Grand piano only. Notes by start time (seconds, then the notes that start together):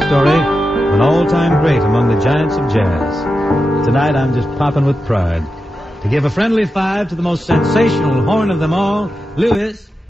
Already playing: G1 G2 D3
0.00 G3
0.25 D4
0.51 G3
0.75 A#3
1.01 D4
1.26 G3
1.50 D2 D3
1.76 D3
2.01 G3
2.25 D4
2.50 G3
2.76 A#3
3.01 D4
3.26 G3
3.50 G2 D3 A#3
7.50 G2 D3 A#3
9.51 G2 D3 A#3